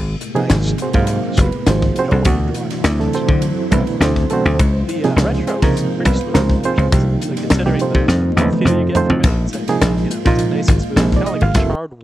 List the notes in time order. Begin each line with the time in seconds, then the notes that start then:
Already playing: G#1 C3 G#3 A#3
0.21 hi-hat pedal, ride
0.35 C3 F3 A#3 D#4 G#4, ride
0.50 G#1, snare, hi-hat pedal, ride
0.65 snare
0.78 hi-hat pedal, ride
0.82 C4 F#4 G#4 C5
0.93 G#2 C3 F#3 A#3 D#4 F5, kick, ride
1.07 hi-hat pedal, ride
1.37 F#1, kick, snare, hi-hat pedal, ride
1.41 B3 B4
1.52 ride
1.66 G#1 C3 F3 A#3 C4 D#4 F4 F#4 G#4 C5, snare, hi-hat pedal, ride
1.82 kick, snare
1.96 C4 F#4 G#4 C5, hi-hat pedal, ride
2.11 C2, ride
2.25 D2 B2 D3 E3 F#3 A3 D4 E4 F#4 C5, kick, hi-hat pedal, ride
2.54 hi-hat pedal, ride
2.70 snare, ride
2.84 D2, snare, hi-hat pedal, ride
3.00 C3 E3 A3 D4 A4, snare
3.13 C4 F#4 A4 C5, hi-hat pedal, ride
3.28 D3, kick
3.42 hi-hat pedal, ride
3.71 C2 B2 E3 A3 B3 D4 E4 B4, kick, hi-hat pedal, ride
3.87 ride
4.00 D2 C4 A4 C5, snare, hi-hat pedal, ride
4.05 F#4
4.16 kick, snare
4.30 B2 E3 A3 C4 D4 F#4 A4 C5, hi-hat pedal, ride
4.45 D2, ride
4.59 C#2 G#3 F4, kick, hi-hat pedal, ride
4.89 hi-hat pedal, ride
5.04 C3 F3 A#3 D#4 G#4, snare, ride
5.16 C#2, snare, hi-hat pedal, ride
5.33 snare
5.47 C4 F4 G#4 C5, hi-hat pedal, ride
5.62 C3 C#3 F3 A#3 D#4 A#4, kick, snare, ride
5.77 hi-hat pedal, ride
6.05 C2 B3 B4, kick, hi-hat pedal, ride
6.21 ride
6.34 C#2 C3 F3 A#3 C4 D#4 F4 G#4 A#4 C5, snare, hi-hat pedal, ride
6.50 kick, snare
6.63 C4 F4 G#4 C5, hi-hat pedal, ride
6.77 C#2, ride
6.92 C2 C3 F3 G3 A#3 D#4 G4, kick, hi-hat pedal, ride
7.21 hi-hat pedal, ride
7.37 snare, ride
7.50 C2, snare, hi-hat pedal, ride
7.65 C3 F3 A#3 D#4 G4, snare
7.79 C4 F4 A4 C5, hi-hat pedal, ride
7.95 C3, kick
8.08 F2 F3 A3, snare, hi-hat pedal
8.37 D#2 C#3 F3 A3 B3 C4 D#4 B4, hi-hat pedal, high tom
8.53 high tom
8.65 F2 C4 A4 C5, hi-hat pedal, mid tom
8.69 F4
8.95 C#3 F3 A3 C4 D#4 F4 A4 C5, floor tom, hi-hat pedal
9.10 F2, floor tom
9.23 A#1 G#3 A#3 F4, kick, hi-hat pedal, ride, splash
9.53 hi-hat pedal, ride
9.68 C3 F3 A#3 D#4 G#4, snare, ride
9.81 A#1, snare, hi-hat pedal, ride
9.97 snare
10.11 hi-hat pedal, ride
10.25 A#2 C3 F3 A#3 D#4 F4, kick, snare, ride
10.39 hi-hat pedal, ride
10.68 G#1, kick, snare, hi-hat pedal, ride
10.83 ride
10.96 A#1 C3 F3 A#3 D#4 G#4, snare, hi-hat pedal, ride
11.12 kick, snare
11.16 D5
11.26 D#5, hi-hat pedal, ride
11.41 G#1 F5, ride
11.54 F#1 C#3 F#3 B3 C#4 E4 A4 E5, kick, hi-hat pedal, ride